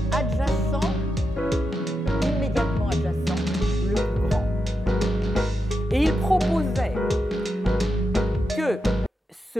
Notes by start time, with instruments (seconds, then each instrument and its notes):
Already playing: fingered electric bass G#1, string machine E3 G3 C#5, celesta G4
0.12 celesta D#5, closed hi-hat
0.32 kick
0.46 fingered electric bass G#1, felt piano D#4 G4 C#5, snare, closed hi-hat
0.82 celesta G4, snare, closed hi-hat
1.17 kick, closed hi-hat
1.36 felt piano C#4 E4 B4
1.52 string machine B3, celesta G#4, kick, closed hi-hat
1.73 snare
1.87 closed hi-hat
2.06 fingered electric bass G#1, felt piano C#4 E4 A#4, snare
2.22 celesta D#5, snare, closed hi-hat
2.56 fingered electric bass G#1, felt piano C#4 E4 A#4, snare, closed hi-hat
2.77 kick
2.91 fingered electric bass D#2, celesta G#4, closed hi-hat
3.27 snare, closed hi-hat
3.37 snare, closed hi-hat
3.47 snare, closed hi-hat
3.54 snare, closed hi-hat
3.61 fingered electric bass G#1, celesta G#4, open hi-hat
3.94 felt piano G#3 F#4 A#4 B4, closed hi-hat
4.16 kick
4.31 fingered electric bass G#1, string machine F#3, celesta D#5, kick, closed hi-hat
4.67 closed hi-hat
4.86 fingered electric bass G#1, felt piano G#3 F#4 A#4 B4, snare
5.01 celesta G#4, snare, closed hi-hat
5.22 snare
5.35 fingered electric bass G#1, felt piano G#3 F#4 A#4 B4, open hi-hat
5.71 celesta G#4, closed hi-hat
5.91 kick
6.04 fingered electric bass G#1, felt piano G#3 F#4 A#4 B4, snare, closed hi-hat
6.40 celesta D#5, snare, closed hi-hat
6.76 kick, closed hi-hat
6.95 felt piano G#3 F#4 A#4 B4
7.10 celesta G#4, kick, closed hi-hat
7.31 snare
7.46 closed hi-hat
7.64 fingered electric bass G#1, felt piano G#3 F#4 A#4 B4, snare
7.80 celesta G#4, snare, closed hi-hat
8.14 fingered electric bass G#1, felt piano G#3 F#4 A#4 B4, snare, closed hi-hat
8.35 kick
8.50 celesta D#5, closed hi-hat
8.84 fingered electric bass G#1, felt piano G#3 F#4 A#4 B4, snare, closed hi-hat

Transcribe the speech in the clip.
adjacent, immédiatement adjacent, le plus grand. Et il proposait que ce